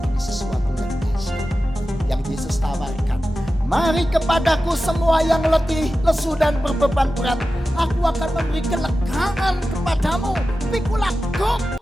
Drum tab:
HH |----------------|----------------|--o---o---o---o-|--o---o---o---o-|
SH |x-xxx-xxx-xxx-xx|x-xxx-xxx-xxx-xx|x-xxx-xxx-xxx-xx|x-xxx-xxx-xxx-xx|
CP |----------------|----------------|----x-------x---|----x-------x---|
SD |----------------|----------------|r---r--r---r--r-|--r--r---r--r---|
BD |o---o---o---o---|o---o---o---o---|o---o---o---o---|o---o---o---o---|

HH |--o---o---o---o-|--o---o---o---o-|
SH |x-xxx-xxx-xxx-xx|x-xxx-xxx-xxx-xx|
CP |----x-------x---|----x-------x---|
SD |r--r---r--r---r-|-r---r--r---r--r|
BD |o---o---o---o---|o---o---o---o---|